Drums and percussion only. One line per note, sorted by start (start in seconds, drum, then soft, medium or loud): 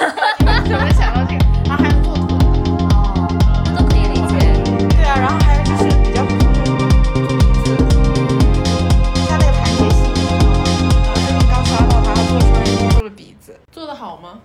0.40 kick loud
0.40 closed hi-hat medium
0.54 closed hi-hat soft
0.65 closed hi-hat medium
0.79 closed hi-hat soft
0.90 kick loud
0.90 closed hi-hat medium
1.04 closed hi-hat soft
1.15 closed hi-hat soft
1.29 closed hi-hat soft
1.40 kick loud
1.40 closed hi-hat medium
1.54 closed hi-hat soft
1.65 closed hi-hat medium
1.79 closed hi-hat soft
1.90 kick loud
1.90 closed hi-hat medium
2.04 closed hi-hat soft
2.15 closed hi-hat medium
2.29 closed hi-hat soft
2.40 kick loud
2.40 closed hi-hat medium
2.54 closed hi-hat soft
2.65 closed hi-hat medium
2.79 closed hi-hat soft
2.90 kick loud
2.90 closed hi-hat medium
3.04 closed hi-hat soft
3.16 closed hi-hat soft
3.29 closed hi-hat soft
3.40 kick loud
3.40 closed hi-hat medium
3.54 closed hi-hat soft
3.65 closed hi-hat medium
3.79 kick medium
3.79 closed hi-hat soft
3.90 kick loud
3.90 closed hi-hat medium
4.04 closed hi-hat soft
4.15 closed hi-hat medium
4.29 closed hi-hat soft
4.40 kick loud
4.40 closed hi-hat medium
4.54 closed hi-hat soft
4.65 closed hi-hat medium
4.79 closed hi-hat soft
4.90 kick loud
4.90 closed hi-hat medium
5.04 closed hi-hat soft
5.16 closed hi-hat soft
5.29 closed hi-hat soft
5.40 kick loud
5.40 closed hi-hat medium
5.54 closed hi-hat soft
5.65 closed hi-hat medium
5.79 closed hi-hat soft
5.90 kick loud
5.90 closed hi-hat medium
6.05 closed hi-hat soft
6.16 closed hi-hat medium
6.30 closed hi-hat soft
6.40 kick loud
6.40 closed hi-hat medium
6.54 closed hi-hat soft
6.66 closed hi-hat medium
6.79 closed hi-hat soft
6.90 kick loud
6.90 closed hi-hat medium
7.04 closed hi-hat soft
7.15 closed hi-hat soft
7.29 closed hi-hat soft
7.40 kick loud
7.40 closed hi-hat medium
7.54 closed hi-hat soft
7.65 closed hi-hat medium
7.79 kick medium
7.79 closed hi-hat soft
7.90 kick loud
7.90 closed hi-hat medium
8.04 closed hi-hat soft
8.15 closed hi-hat medium
8.29 closed hi-hat soft
8.40 kick loud
8.40 closed hi-hat medium
8.54 closed hi-hat soft
8.65 open hi-hat medium
8.79 closed hi-hat soft
8.90 kick loud
8.90 closed hi-hat medium
9.04 closed hi-hat soft
9.15 open hi-hat medium
9.29 closed hi-hat soft
9.40 kick loud
9.40 closed hi-hat medium
9.54 closed hi-hat soft
9.65 open hi-hat loud
9.79 closed hi-hat soft
9.90 kick loud
9.90 closed hi-hat medium
10.04 closed hi-hat soft
10.15 open hi-hat medium
10.29 closed hi-hat soft
10.40 kick loud
10.40 closed hi-hat medium
10.54 closed hi-hat soft
10.65 open hi-hat medium
10.79 closed hi-hat soft
10.90 kick loud
10.90 closed hi-hat medium
11.04 closed hi-hat soft
11.15 open hi-hat medium
11.29 closed hi-hat soft
11.40 kick loud
11.40 closed hi-hat medium
11.54 closed hi-hat soft
11.65 open hi-hat medium
11.79 kick medium
11.79 closed hi-hat soft
11.90 kick loud
11.90 closed hi-hat medium
12.04 closed hi-hat soft
12.16 open hi-hat medium
12.29 closed hi-hat soft
12.40 kick loud
12.40 closed hi-hat medium
12.54 closed hi-hat soft
12.66 open hi-hat medium
12.80 closed hi-hat soft
12.90 kick loud
12.90 closed hi-hat medium